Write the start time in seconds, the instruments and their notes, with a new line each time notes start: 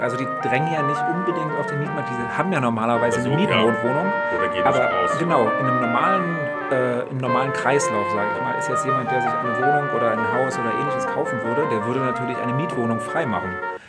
Already playing: cello D#3
0.04 bassoon C4, oboe D#5
0.23 oboe D#5, frame drum
0.39 bassoon A#3, oboe G5, frame drum
0.57 frame drum
0.76 cello D3, oboe D5, frame drum
0.96 oboe F#5
1.14 oboe D5
1.30 oboe C5, frame drum
1.48 cello F#3, bassoon A3, oboe A#4, frame drum
1.66 oboe A4, frame drum
1.85 cello G3, bassoon A#3, oboe G4, frame drum
2.40 frame drum
2.58 frame drum
2.77 frame drum
2.94 cello G3, bassoon D4, oboe A#4, frame drum
3.13 oboe A4
3.31 bassoon D4, oboe A#4
3.49 oboe C5, frame drum
3.67 oboe A4, frame drum
3.84 oboe A#4, frame drum
4.01 cello A#2, bassoon D4, oboe A#4, frame drum
4.38 bassoon D4, oboe D5
4.55 oboe D5, frame drum
4.74 bassoon D4, oboe F5, frame drum
4.91 oboe D#5, frame drum
5.10 cello C3, bassoon D#4, oboe D5, frame drum
5.28 oboe C5
5.46 oboe D5
5.63 oboe D#5, frame drum
5.82 oboe F5, frame drum
5.99 oboe D#5, frame drum
6.17 cello D3, bassoon G3, oboe D5, frame drum
6.55 bassoon F#3, oboe A4
6.61 oboe G4
6.69 oboe A4, frame drum
6.89 frame drum
7.08 frame drum
7.26 cello F3, bassoon A3, oboe C5, frame drum
7.46 oboe A4
7.63 bassoon F3, oboe A#4
7.81 oboe C5, frame drum
7.99 frame drum
8.17 oboe A#4, frame drum
8.34 cello D#3, bassoon G3, oboe A#4, frame drum
8.53 bassoon G3
8.71 oboe D#5
8.89 oboe D#5, frame drum
9.07 bassoon A#3, oboe G5, frame drum
9.25 oboe D#5, frame drum
9.42 cello D3, bassoon F#3, oboe D5, frame drum
9.62 oboe F#5
9.80 oboe D5
9.96 frame drum
10.14 cello F#2, bassoon A3, oboe A#4, frame drum
10.33 oboe A4, frame drum
10.51 cello G2, bassoon A#3, oboe G4, frame drum
10.87 bassoon C4
11.07 bassoon A#3, oboe A#4, frame drum
11.25 bassoon C4, oboe A4, frame drum
11.43 bassoon D4, oboe A#4, frame drum
11.61 cello A#2, bassoon A#3, oboe C5, frame drum
11.80 oboe D5
11.97 oboe D#5
12.14 oboe F5
12.34 cello C3, bassoon A#3, oboe D5, frame drum
12.70 cello D3, bassoon F#3, oboe D5, frame drum
13.06 bassoon F#3, oboe A4
13.25 oboe A#4
13.42 bassoon F#3, oboe A4, frame drum
13.62 oboe A#4